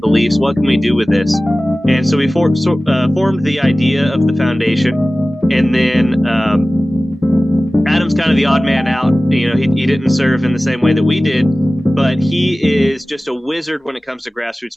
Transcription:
reed electric piano
0.05 F2 E3 G3 A3 D4
0.57 F2 E3 G3 A3 D4
1.07 F2 E3 G3 A3 D4
1.34 G5
1.46 F5
1.59 E5
1.84 G#2 D#3 G3 A#3 C4
2.35 G#2 D#3 G3 A#3 D#4
2.87 G#2 D#3 G3 A#3 C4
3.63 G#2 D#3 G3 A#3 C4
4.14 G#2 D#3 G3 A#3 D#4
4.67 G#2 D#3 G3 A#3 C4
4.92 D#5
5.43 F2 E3 G3 A3 C4
5.94 F2 E3 G3 A3 C4
6.45 F2 E3 G3 A3 C4
7.22 F2 E3 G3 A3 C4
7.74 F2 E3 G3 A3 D4
8.26 F2 E3 G3 A3 C4
8.51 E5
8.77 G5
9.03 G#2 D#3 G3 A#3 C4
9.53 G#2 D#3 G3 A#3 C4
10.05 G#2 D#3 G3 A#3 C4
10.82 G#2 D#3 G3 A#3 D#4
11.34 G#2 D#3 G3 A#3 C4
11.85 G#2 D#3 G3 A#3 C4
12.63 F2 E3 G3 A3 C4

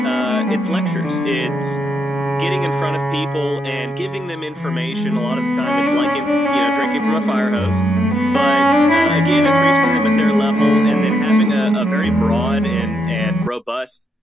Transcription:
cello
Already playing: B3
0.26 A3
0.47 G3
0.64 F#3
0.85 E3
1.04 D3
1.43 C#3
4.53 E3
4.92 G#3
5.10 A3
5.29 B3
5.66 C#4
5.86 D4
6.04 C#4
6.26 D4
6.45 C#4
6.83 B3
7.02 A3
7.20 G#3
7.56 F#2 F#3
7.96 A3
8.14 B3
8.35 C#4
8.72 D4
8.91 E4
9.09 E3
9.28 D4
9.45 C#4
9.83 B3
10.02 A3
10.19 G#3
10.56 D3 A3
10.93 F#3
11.10 B3
11.27 A3
11.44 G#3
11.84 F#3
12.03 E2 G#3
12.42 G#3
12.62 F#3
12.80 E3
13.19 F#3
13.42 G#3

